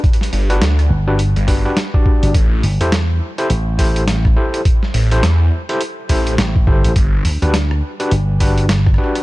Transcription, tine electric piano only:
X:1
M:4/4
L:1/16
Q:"Swing 16ths" 1/4=104
K:Ador
V:1 name="Tine electric piano"
z3 [DFGB] z3 [DFGB] z2 [DFGB] [DFGB] z [DFGd]3 | z3 [EGAc] z3 [EGAc] z2 [EGAc]2 z2 [EGAc]2 | z3 [EGAc] z3 [EGAc] z2 [EGAc]2 z2 [EGAc]2 | z3 [DFGB] z3 [DFGB] z2 [DFGB]2 z2 [DFGB]2 |]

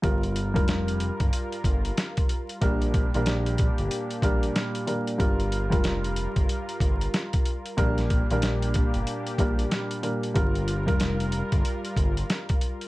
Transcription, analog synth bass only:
X:1
M:4/4
L:1/16
Q:"Swing 16ths" 1/4=93
K:Gm
V:1 name="Analog synth bass" clef=bass
G,,,3 F,,,4 G,,, z2 G,,,2 z4 | B,,,3 B,,,4 G,,, z2 B,,,2 z4 | G,,,3 F,,,4 G,,, z2 G,,,2 z4 | B,,,3 B,,,4 G,,, z2 B,,,2 z4 |
G,,,3 F,,,4 G,,, z2 G,,,2 z4 |]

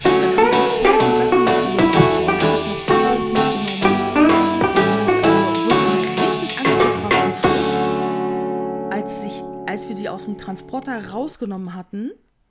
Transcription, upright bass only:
X:1
M:4/4
L:1/8
Q:"Swing" 1/4=127
K:D
V:1 name="Upright bass" clef=bass
D,,4 B,,,4 | E,,4 D,,4 | G,,,4 A,,,4 | D,,4 A,,,3 D,,- |
D,,8- | D,,8 |]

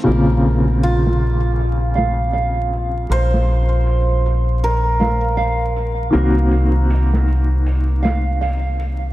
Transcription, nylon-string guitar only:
X:1
M:4/4
L:1/8
Q:"Swing 16ths" 1/4=79
K:Bbm
V:1 name="Nylon-string guitar"
B4 z f f z | B4 z f f z | B4 z f f z |]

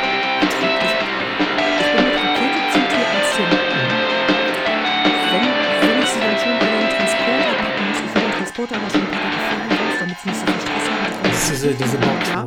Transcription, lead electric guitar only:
X:1
M:4/4
L:1/8
Q:1/4=155
K:Clyd
V:1 name="Lead electric guitar"
g2 z e2 z3 | e d2 f g2 =f e | d c6 z | e f2 f d d2 f |
e6- e z | z8 | z8 | z8 |]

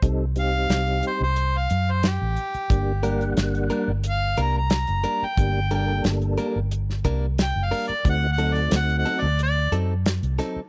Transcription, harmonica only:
X:1
M:4/4
L:1/16
Q:1/4=90
K:Gm
V:1 name="Harmonica"
z2 f4 c c2 f2 c G4- | G4 z4 f2 b b4 g- | g2 g2 z8 (3g2 f2 d2 | (3^f2 f2 d2 (3f2 f2 d2 d2 z6 |]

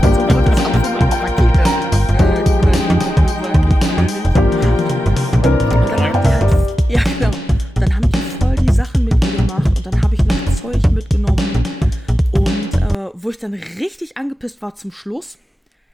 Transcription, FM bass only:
X:1
M:4/4
L:1/16
Q:"Swing 16ths" 1/4=111
K:Fdor
V:1 name="FM bass" clef=bass
G,,, z C,, z2 B,,, z C,, z B,,, B,,, z3 G,,, G,,, | F,,, z2 F,,, F,, F,, z E,, z2 E,,2 z F,, z F,,, | G,,, z B,,, z2 G,,, z B,,, C,, z B,,, z3 C,, G,,, | F,,, z2 A,,, z B,,, z A,,, z B,,, z A,,, z2 F,,, F,,, |
G,,, z2 B,,, z B,,, z G,,, z B,,, z G,,, F,,, F,,, z G,,, | F,,, z2 A,,, z B,,, z A,,, z B,,, z A,,, z2 F,,, F,,, |]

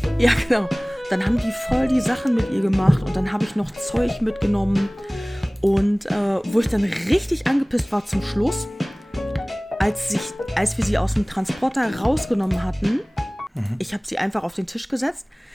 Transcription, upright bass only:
X:1
M:4/4
L:1/16
Q:"Swing 16ths" 1/4=89
K:F#dor
V:1 name="Upright bass" clef=bass
G,,,2 z4 z F,,, z2 F,,,2 z4 | F,,,3 z4 A,,, z2 A,,,2 z2 ^B,,,2 | B,,,2 z4 z A,,, z2 A,,,2 z4 | A,,,3 z3 B,,,2 z2 B,,,2 z2 A,,,2 |
G,,,2 z4 z F,,, z2 F,,,2 z4 |]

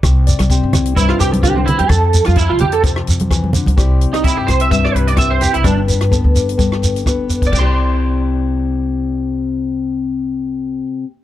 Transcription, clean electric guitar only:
X:1
M:4/4
L:1/16
Q:"Swing 16ths" 1/4=128
K:C
V:1 name="Clean electric guitar"
z8 E F G z G C E G | A3 F E F G A z8 | z3 _E =E G c e e d B d e c G E | D2 z12 z2 |
[dc']16- | [dc']16 |]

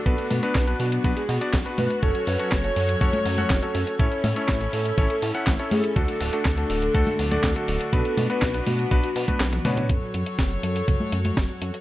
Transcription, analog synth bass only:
X:1
M:4/4
L:1/8
Q:1/4=122
K:F#m
V:1 name="Analog synth bass" clef=bass
B,,, B,, B,,, B,, B,,, B,, B,,, B,, | F,,, F,, F,,, F,, F,,, F,, F,,, F,, | A,,, A,, A,,, A,, A,,, A,, A,,, A,, | D,, D,,, D,, D,,, D,, D,,, D,, D,,, |
B,,, B,, B,,, B,, B,,, B,, B,,, B,, | F,,, F,, F,,, F,, F,,, F,, F,,, F,, |]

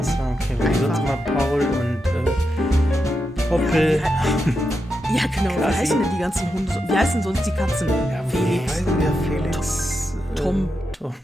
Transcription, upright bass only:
X:1
M:3/4
L:1/8
Q:"Swing" 1/4=181
K:Fmix
V:1 name="Upright bass" clef=bass
F,,,2 G,,,2 A,,,2 | B,,, z D,,2 _G,,2 | F,,2 E,,2 D,,2 | =B,,,2 _B,,,2 ^G,,,2 |
F,,,2 A,,,2 B,,,2 | C,,2 D,,2 =E,,2 | F,, z (3_A,, F,, D,, G,, z | F,,2 D,,2 B,,,2 |
C,,2 A,,, z G,,,2 | F,,,6- | F,,,6 |]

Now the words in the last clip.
Achso, okay, weil die Einfach. sonst immer Paul und äh, Ja, Hoppel. hei- ja, genau. Kassi. Wie heißen denn die ganzen Hunde? Wie heißen sonst die Katzen? Ja, Felix, Ja, Felix. äh, Tom. Tom.